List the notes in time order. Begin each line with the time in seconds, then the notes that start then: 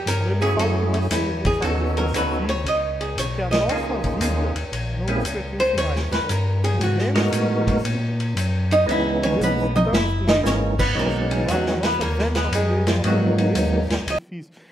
0.06 G2 A#4, hi-hat pedal, ride
0.41 A3 C#4 E4 F#4 G#4, ride
0.57 F#2 A4, ride
0.94 C#4, ride
1.10 E2 E4, snare, hi-hat pedal, ride
1.45 G#4, kick, ride
1.61 D#2 B3 C#4 D#4 F#4 A4, ride
1.97 A#4, ride
2.13 D2 B3 C#4 D#4 F#4 A4 B4, hi-hat pedal, ride
2.49 C#5, ride
2.65 C#2 D#5, ride
3.01 G#4, ride
3.17 B1 C#5, hi-hat pedal, ride
3.51 D#5, snare, ride
3.68 C#2 A#3 C#4 D#4 F4 G#4, ride
4.04 kick, ride
4.20 D#2 A#3 C#4 D#4 F4 G#4, hi-hat pedal, ride
4.56 D#2, ride
4.72 A#1, ride
5.08 A#3 C4 C#4 E4 G#4, ride
5.24 C#2, hi-hat pedal, ride
5.60 C5, ride
5.76 D#2 C#5, ride
5.96 snare
6.11 D#2 B4, snare, ride
6.29 G2 A#4, hi-hat pedal, ride
6.64 G#4, ride
6.79 G#2, ride
6.84 F#4
6.98 snare
7.15 G#3 B3 D#4 F#4 A#4, snare, ride
7.33 A2, hi-hat pedal, ride
7.67 kick, ride
7.84 A#2, ride
8.20 ride
8.35 F#2, hi-hat pedal, ride
8.71 D#4 D#5, ride
8.86 C#2 E3 G#3 B3 C#4 D#4, ride
8.91 E4 E5
9.23 C#4 C#5, ride
9.39 B1, hi-hat pedal, high tom
9.43 B3 B4
9.76 D#4 D#5, high tom
9.91 F#1 E5, snare
9.95 E4
10.28 D#4 D#5, snare
10.43 G#1 E3 G#3 A#3 C#4 D#4 C#5, snare, hi-hat pedal
10.47 C#4
10.79 B3 B4, kick, crash
10.95 B1 F#3 G#3 B3 C#4 D#4
10.99 A#3 A#4
11.30 C#3 C#4, ride
11.48 E2 F#3 F#4, hi-hat pedal, ride
11.66 snare
11.83 B3 B4, snare, ride
11.99 D#2 A#3 A#4, ride
12.19 snare
12.35 B3 B4, snare, ride
12.51 F#2 G#3, hi-hat pedal, ride
12.55 G#4
12.87 F3 F4, snare, ride
13.04 G#2 F#3 G#3 A#3 B3 D#4 F#4, ride
13.38 ride
13.55 D#2, hi-hat pedal, ride
13.90 D#2, snare, ride
14.06 C#2, ride
14.10 D#5